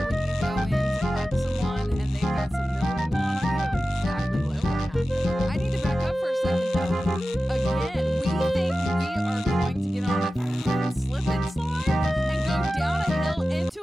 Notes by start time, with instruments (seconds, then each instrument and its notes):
Already playing: clarinet D5
0.10 fingered electric bass F1, clarinet D#5, low conga, long guiro
0.27 clarinet D#5
0.40 accordion C4 F4 G#4, clarinet F5, high conga, short guiro
0.56 fingered electric bass G#1, clarinet G5, high conga, short guiro
0.70 fingered electric bass C2, clarinet D#5, low conga, long guiro
1.01 fingered electric bass F1, accordion C4 F4 G#4, clarinet F5, high conga, short guiro
1.16 clarinet D#5, short guiro
1.31 fingered electric bass F1, clarinet C5, low conga, long guiro
1.61 accordion C4 F4 G#4, clarinet G#4, high conga, short guiro
1.76 fingered electric bass G#1, short guiro
1.91 fingered electric bass C2, low conga, long guiro
2.21 fingered electric bass D2, accordion C4 F4 G#4, high conga, short guiro
2.36 fingered electric bass C2, clarinet D#5, short guiro
2.51 fingered electric bass C2, clarinet F5, long guiro
2.67 clarinet F5
2.81 accordion C4 D#4 G4, clarinet G5, high conga, short guiro
2.96 fingered electric bass D#2, clarinet A#5, short guiro
3.11 fingered electric bass G2, clarinet G5, low conga, long guiro
3.42 fingered electric bass C2, accordion C4 D#4 G4, clarinet A#5, high conga, short guiro
3.58 clarinet G5, short guiro
3.72 fingered electric bass G1, clarinet F5, low conga, long guiro
4.02 accordion B3 D4 G4, clarinet D5, high conga, short guiro
4.18 fingered electric bass B1, high conga, short guiro
4.33 fingered electric bass D2, low conga, long guiro
4.63 fingered electric bass G1, accordion B3 D4 G4, high conga, low conga, short guiro
4.79 short guiro
4.93 fingered electric bass F1, clarinet A#4, low conga, long guiro
5.09 clarinet C5
5.24 accordion C4 F4 G#4, high conga, short guiro
5.39 fingered electric bass G#1, clarinet C5, high conga, short guiro
5.53 fingered electric bass C2, clarinet C5, low conga, long guiro
5.83 fingered electric bass F1, accordion C4 F4 G#4, high conga, low conga, short guiro
6.00 short guiro
6.44 fingered electric bass F2, accordion C4 F4 G#4, high conga, long guiro
6.74 fingered electric bass F2, accordion C4 F4 G#4, high conga, long guiro
6.89 fingered electric bass F2, accordion C4 F4 G#4, high conga, long guiro
7.04 fingered electric bass F2, accordion C4 F4 G#4, clarinet G4, high conga, long guiro
7.20 clarinet A#4
7.34 fingered electric bass C2, clarinet C5, high conga, long guiro
7.50 clarinet C5
7.64 accordion C4 D#4 G4, high conga, short guiro
7.80 clarinet A#4, short guiro
7.94 fingered electric bass D#2, clarinet C5, high conga, long guiro
8.24 fingered electric bass D#2, accordion C4 D#4 G4, high conga, short guiro
8.40 clarinet C5, short guiro
8.55 fingered electric bass F2, high conga, long guiro
8.71 clarinet F5
8.85 accordion C4 F4 G#4, high conga, short guiro
9.00 short guiro
9.15 fingered electric bass G#2, high conga, long guiro
9.45 fingered electric bass F2, accordion C4 F4 G#4, high conga, low conga, short guiro
9.61 low conga, short guiro
9.75 fingered electric bass G2, high conga, long guiro
10.06 accordion B3 D4 G4, high conga, short guiro
10.21 short guiro
10.35 fingered electric bass B2, high conga, long guiro
10.65 fingered electric bass B2, accordion B3 D4 G4, high conga, short guiro
10.82 short guiro
10.96 fingered electric bass C2, high conga, long guiro
11.26 accordion C4 D#4 G4, high conga, short guiro
11.42 short guiro
11.56 fingered electric bass D#2, high conga, long guiro
11.86 fingered electric bass D#2, accordion C4 D#4 G4, high conga, low conga, short guiro
12.02 clarinet D#5, low conga, short guiro
12.16 fingered electric bass C2, high conga, long guiro
12.47 accordion C4 D#4 G4, clarinet F5, high conga, short guiro
12.63 clarinet G5, short guiro
12.77 fingered electric bass D#2, clarinet F5, high conga, long guiro
13.07 fingered electric bass D#2, accordion C4 D#4 G4, clarinet D#5, high conga, short guiro
13.24 clarinet D#5, short guiro
13.37 fingered electric bass F2, clarinet C5, high conga, long guiro